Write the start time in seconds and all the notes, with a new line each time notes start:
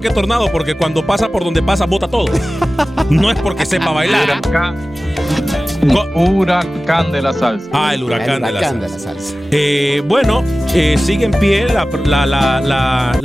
Already playing: C4 E4 A4 C5
0.00 G3
0.09 C2 C5, kick, shaker
0.32 G3 C4 E4 C5
0.45 G3 C4 E4 C5 D5, kick, shaker
0.82 C3 E3 G3 C4 E4 C5, finger snap, shaker
1.18 G3 C4 E4 C5, shaker
1.39 G3 C4 E4 C5
1.54 C2 C3 E3 G3 C4 E4 C5, kick, shaker
1.91 shaker
2.12 C2 G3 C4 E4 C5
2.27 C3 E3 G3 C4 E4 A4 C5, finger snap, shaker
2.63 B1 G3 C4 E4 C5, kick, shaker
2.85 G3 C4 E4 C5, shaker
2.99 C2 G4, kick, shaker
3.22 G3 C4 E4 C5
3.35 G3 C4 E4 G4 C5, kick, shaker
3.58 shaker
3.71 C3 E3 G3 C4 E4 C5, finger snap, shaker
4.08 G3 C4 E4 C5, shaker
4.30 G3 C4 E4 C5, shaker
4.45 D2 D3 A3 D4 F4 A4 B4, kick, shaker
4.81 shaker
5.03 D2 D4 F4 A4
5.17 D3 A3 D4 F4 A4 C5, finger snap, shaker
5.53 C2 A3 D4 F4 A4 D5, kick, shaker
5.75 D4 F4 A4
5.90 D2 D5, kick, shaker
6.12 D4 F4 A4
6.26 A3 D4 F4 A4, kick, shaker
6.48 shaker
6.61 D3 A3 D4 F4 A4, finger snap, shaker
6.84 finger snap
6.98 F2 A3 C4 F4 A4 C5, shaker
7.19 C4 F4 A4, shaker
7.29 B4
7.35 F3 A3 C4 F4 A4
7.71 G4
7.92 C4 F4 A4
8.06 F3 A3 C4 F4 A4
8.43 A3 C4 F4 A4 B4
8.65 C4 F4 A4
8.79 G3 D4 G4 B4
9.00 D4 G4 B4
9.14 G3 D4 G4 B4
9.52 G3 D4 G4 B4
9.88 G3 D4 G4 B4
10.10 D4 G4 B4
10.22 C2 C3 E3 G3 C4 E4 G4 C5 E5, kick, shaker
10.26 E5
10.45 shaker
10.60 G3 C4 E4 C5, shaker
10.81 C2 G3 C4 E4 C5, shaker
10.96 C3 E3 G3 C4 E4 C5, snare, shaker
11.19 shaker
11.32 D2 G3 C4 E4 C5 D5, kick, shaker
11.54 G3 C4 E4 C5, shaker
11.68 C5, kick, shaker
11.91 G3 C4 E4 C5, shaker
12.05 C2 G3 C4 E4 C5, kick, shaker
12.26 shaker
12.41 C3 E3 G3 C4 E4 C5 E5, snare, shaker
12.61 snare, shaker
12.77 B1 G3 C4 E4 C5, shaker
12.99 G3 C4 E4 C5, shaker
13.12 C2 C3 E3 G3 C4 E4 G4 C5 E5, kick, shaker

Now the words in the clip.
qué tornado? Porque cuando pasa por donde pasa, bota todo. no es porque sepa bailar. Huracán, de la salsa. Ah, el huracán, de, la salsa. Eh, bueno, eh, sigue en pie la, la,